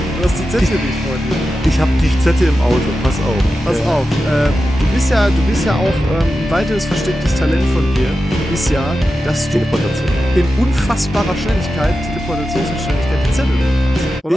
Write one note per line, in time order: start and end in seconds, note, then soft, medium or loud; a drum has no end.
0.00 0.21 D1 medium
0.00 0.23 D2 loud
0.00 0.23 A2 loud
0.00 0.23 D3 loud
0.23 0.57 F1 loud
0.23 0.58 F2 medium
0.23 0.58 C3 loud
0.23 0.58 F3 loud
0.23 kick loud
0.23 open hi-hat medium
0.58 1.60 D1 loud
0.58 1.63 D2 loud
0.58 1.63 A2 loud
0.58 1.63 D3 loud
0.58 kick medium
0.58 crash loud
0.95 open hi-hat medium
1.30 snare loud
1.30 open hi-hat medium
1.64 1.97 C2 medium
1.64 1.98 C3 loud
1.64 1.99 G3 loud
1.64 1.99 C4 loud
1.64 kick loud
1.64 open hi-hat medium
1.99 2.66 C2 medium
1.99 2.69 C3 medium
1.99 2.69 G3 loud
1.99 2.69 C4 medium
1.99 kick loud
1.99 open hi-hat medium
2.35 snare soft
2.35 open hi-hat medium
2.70 3.02 D1 medium
2.70 3.04 D2 medium
2.70 3.04 A2 medium
2.70 3.04 D3 medium
2.70 snare loud
2.70 open hi-hat medium
3.05 3.37 G1 medium
3.05 3.39 G2 medium
3.05 3.39 D3 medium
3.05 3.40 G3 loud
3.05 kick loud
3.05 open hi-hat medium
3.40 4.41 D1 medium
3.40 4.44 D2 medium
3.40 4.45 A2 loud
3.40 4.45 D3 loud
3.40 kick loud
3.40 open hi-hat medium
3.75 open hi-hat medium
4.10 snare loud
4.10 open hi-hat loud
4.45 4.78 C2 medium
4.45 4.79 C3 medium
4.45 4.79 G3 loud
4.45 4.80 C4 medium
4.45 kick loud
4.45 open hi-hat medium
4.80 5.47 C2 medium
4.80 5.50 C3 medium
4.80 5.50 G3 medium
4.80 5.51 C4 loud
4.80 kick loud
4.80 open hi-hat medium
5.17 snare soft
5.17 open hi-hat medium
5.50 5.84 D1 loud
5.50 5.84 D2 medium
5.50 5.85 A2 medium
5.50 5.85 D3 medium
5.50 snare medium
5.69 high tom medium
5.85 6.18 G1 medium
5.85 6.19 G2 medium
5.85 6.20 D3 loud
5.85 6.20 G3 loud
5.85 5.95 C5 loud
5.85 mid tom medium
6.04 floor tom medium
6.20 7.22 D1 medium
6.20 7.25 D2 medium
6.20 7.25 A2 loud
6.20 7.25 D3 loud
6.20 7.30 D5 loud
6.20 kick medium
6.20 open hi-hat medium
6.56 open hi-hat medium
6.90 snare loud
6.90 open hi-hat medium
7.25 7.92 C2 medium
7.25 7.95 C3 medium
7.25 7.95 G3 medium
7.25 7.96 C4 loud
7.25 7.63 C5 medium
7.25 kick loud
7.25 open hi-hat medium
7.60 7.98 G4 medium
7.60 open hi-hat medium
7.95 8.29 G1 medium
7.95 8.30 G2 loud
7.95 8.30 D3 loud
7.95 8.31 G3 loud
7.95 8.29 A4 medium
7.95 kick loud
7.95 open hi-hat medium
8.31 8.64 D1 medium
8.31 8.66 D2 medium
8.31 8.66 A2 medium
8.31 8.67 D3 loud
8.31 8.64 A4 medium
8.31 snare loud
8.31 open hi-hat medium
8.66 8.99 F1 medium
8.66 9.01 F2 medium
8.66 9.01 C3 medium
8.66 9.02 F3 loud
8.66 9.00 C5 medium
8.66 kick medium
8.66 open hi-hat medium
9.01 10.03 D1 medium
9.01 10.06 D2 loud
9.01 10.07 A2 medium
9.01 10.07 D3 loud
9.01 9.74 D5 loud
9.01 kick loud
9.01 open hi-hat medium
9.37 open hi-hat medium
9.73 10.39 C5 medium
9.73 snare loud
9.73 open hi-hat medium
10.07 10.74 C2 medium
10.07 10.77 C3 medium
10.07 10.77 G3 loud
10.07 10.77 C4 medium
10.07 kick loud
10.07 open hi-hat medium
10.44 open hi-hat medium
10.77 11.11 G1 medium
10.77 11.12 G2 loud
10.77 11.12 D3 loud
10.77 11.12 G3 loud
10.77 kick loud
10.77 open hi-hat medium
11.13 11.46 D1 medium
11.13 11.46 D2 loud
11.13 11.46 A2 loud
11.13 11.47 D3 loud
11.13 snare loud
11.13 open hi-hat medium
11.46 11.82 F1 loud
11.46 11.82 F2 medium
11.46 11.82 C3 medium
11.46 11.82 F3 loud
11.46 11.85 D5 medium
11.46 kick loud
11.46 open hi-hat medium
11.82 12.86 D1 medium
11.82 12.87 D2 loud
11.82 12.88 A2 loud
11.82 12.88 D3 loud
11.82 12.93 F5 loud
11.82 kick loud
11.82 open hi-hat medium
12.19 open hi-hat medium
12.54 snare loud
12.54 open hi-hat medium
12.89 13.22 C2 medium
12.89 13.22 C3 medium
12.89 13.23 G3 medium
12.89 13.23 C4 medium
12.89 13.26 D5 medium
12.89 kick loud
12.89 open hi-hat medium
13.23 13.91 C2 medium
13.23 13.93 C3 medium
13.23 13.94 G3 medium
13.23 13.94 C4 loud
13.23 13.58 A4 medium
13.23 kick loud
13.23 open hi-hat medium
13.61 13.93 C5 medium
13.61 open hi-hat medium
13.95 14.22 D1 medium
13.95 14.22 D2 medium
13.95 14.22 A2 loud
13.95 14.22 D3 medium
13.95 14.22 C5 medium
13.95 snare loud
13.95 open hi-hat medium